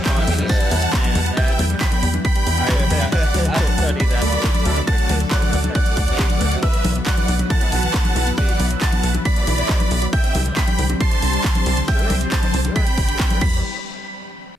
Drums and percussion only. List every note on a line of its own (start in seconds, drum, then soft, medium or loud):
0.06 kick loud
0.06 clap loud
0.06 closed hi-hat medium
0.17 closed hi-hat medium
0.17 high conga medium
0.27 open hi-hat loud
0.39 closed hi-hat medium
0.39 high conga medium
0.49 kick loud
0.49 closed hi-hat medium
0.60 closed hi-hat medium
0.71 open hi-hat loud
0.82 closed hi-hat medium
0.93 kick loud
0.93 clap loud
0.93 closed hi-hat medium
1.04 closed hi-hat medium
1.04 high conga medium
1.15 open hi-hat loud
1.26 closed hi-hat medium
1.37 kick loud
1.37 closed hi-hat medium
1.48 closed hi-hat medium
1.59 open hi-hat loud
1.59 high conga medium
1.70 closed hi-hat medium
1.81 kick loud
1.81 clap loud
1.81 closed hi-hat medium
1.92 closed hi-hat medium
1.92 high conga medium
2.03 open hi-hat loud
2.14 closed hi-hat medium
2.14 high conga medium
2.25 kick loud
2.25 closed hi-hat medium
2.36 closed hi-hat medium
2.47 open hi-hat loud
2.58 closed hi-hat medium
2.69 kick loud
2.69 clap loud
2.69 closed hi-hat medium
2.80 closed hi-hat medium
2.80 high conga medium
2.90 open hi-hat loud
3.01 closed hi-hat medium
3.12 kick loud
3.12 closed hi-hat medium
3.23 closed hi-hat medium
3.34 open hi-hat loud
3.34 high conga medium
3.45 closed hi-hat medium
3.56 kick loud
3.56 clap loud
3.56 closed hi-hat medium
3.67 closed hi-hat medium
3.67 high conga medium
3.78 open hi-hat loud
3.89 closed hi-hat medium
3.89 high conga medium
4.00 kick loud
4.00 closed hi-hat medium
4.11 closed hi-hat medium
4.22 open hi-hat loud
4.33 closed hi-hat medium
4.44 kick loud
4.44 clap loud
4.44 closed hi-hat medium
4.55 closed hi-hat medium
4.55 high conga medium
4.65 open hi-hat loud
4.76 closed hi-hat medium
4.87 kick loud
4.87 closed hi-hat medium
4.98 closed hi-hat medium
5.09 open hi-hat loud
5.09 high conga medium
5.20 closed hi-hat medium
5.31 kick loud
5.31 clap loud
5.31 closed hi-hat medium
5.42 closed hi-hat medium
5.42 high conga medium
5.53 open hi-hat loud
5.64 closed hi-hat medium
5.64 high conga medium
5.75 kick loud
5.75 closed hi-hat medium
5.86 closed hi-hat medium
5.97 kick medium
5.97 open hi-hat loud
6.08 closed hi-hat medium
6.19 kick loud
6.19 clap loud
6.19 closed hi-hat medium
6.30 closed hi-hat medium
6.30 high conga medium
6.41 open hi-hat loud
6.52 closed hi-hat medium
6.63 kick loud
6.63 closed hi-hat medium
6.74 closed hi-hat medium
6.85 open hi-hat loud
6.85 high conga medium
6.96 closed hi-hat medium
7.06 kick loud
7.06 clap loud
7.06 closed hi-hat medium
7.17 closed hi-hat medium
7.17 high conga medium
7.28 open hi-hat loud
7.39 closed hi-hat medium
7.39 high conga medium
7.50 kick loud
7.50 closed hi-hat medium
7.61 closed hi-hat medium
7.72 open hi-hat loud
7.83 closed hi-hat medium
7.94 kick loud
7.94 clap loud
7.94 closed hi-hat medium
8.05 closed hi-hat medium
8.05 high conga medium
8.16 open hi-hat loud
8.27 closed hi-hat medium
8.38 kick loud
8.38 closed hi-hat medium
8.49 closed hi-hat medium
8.60 open hi-hat loud
8.60 high conga medium
8.71 closed hi-hat medium
8.82 kick loud
8.82 clap loud
8.82 closed hi-hat medium
8.93 closed hi-hat medium
8.93 high conga medium
9.03 open hi-hat loud
9.14 closed hi-hat medium
9.14 high conga medium
9.25 kick loud
9.25 closed hi-hat medium
9.36 closed hi-hat medium
9.47 open hi-hat loud
9.58 closed hi-hat medium
9.69 kick loud
9.69 clap loud
9.69 closed hi-hat medium
9.80 closed hi-hat medium
9.80 high conga medium
9.91 open hi-hat loud
10.02 closed hi-hat medium
10.13 kick loud
10.13 closed hi-hat medium
10.24 closed hi-hat medium
10.35 open hi-hat loud
10.35 high conga medium
10.46 closed hi-hat medium
10.57 kick loud
10.57 clap loud
10.57 closed hi-hat medium
10.68 closed hi-hat medium
10.68 high conga medium
10.79 open hi-hat loud
10.90 closed hi-hat medium
10.90 high conga medium
11.00 kick loud
11.00 closed hi-hat medium
11.11 closed hi-hat medium
11.22 open hi-hat loud
11.33 closed hi-hat medium
11.44 kick loud
11.44 clap loud
11.44 closed hi-hat medium
11.55 closed hi-hat medium
11.55 high conga medium
11.66 open hi-hat loud
11.77 closed hi-hat medium
11.88 kick loud
11.88 closed hi-hat medium
11.99 closed hi-hat medium
12.10 open hi-hat loud
12.10 high conga medium
12.21 closed hi-hat medium
12.32 kick loud
12.32 clap loud
12.32 closed hi-hat medium
12.43 closed hi-hat medium
12.43 high conga medium
12.54 open hi-hat loud
12.65 closed hi-hat medium
12.65 high conga medium
12.76 kick loud
12.76 closed hi-hat medium
12.87 closed hi-hat medium
12.98 kick medium
12.98 open hi-hat loud
13.09 closed hi-hat medium
13.19 kick loud
13.19 clap loud
13.19 closed hi-hat medium
13.30 closed hi-hat medium
13.30 high conga medium
13.41 kick loud
13.41 crash medium